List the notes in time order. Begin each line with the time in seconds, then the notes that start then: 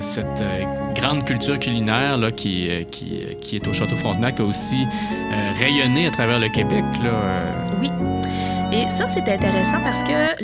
Already playing: B1 G#3 D4 G#4 D5
0.21 C#2 C#4 F5
0.81 G#2
1.40 G#3 F4 G#4
1.96 G#3 F4 G#4
2.53 G#3
3.09 G#3 F4 G#4
3.61 F#1 F#2 E3 A3 E5
4.11 F#3 F#5
4.60 G#3 G#5
5.11 A3 C#4 F#4 A5
5.60 B3 B5
6.07 A3 A5
6.55 C#2 C#3 G#3 B3 C#4 F4 G#5
7.03 F#3 F#5
7.52 F3 F5
7.99 F#1 F#2 F#3 A3 C#4 F#4 F#5
9.39 B1 B2 A3 D4 A5
9.84 B3 B5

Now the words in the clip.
cette euh, grande culture culinaire là, qui, euh, qui, qui est au Château Frontenac a aussi euh, rayonné à travers le Québec. Là, euh. Oui. Et ça, c'est intéressant parce que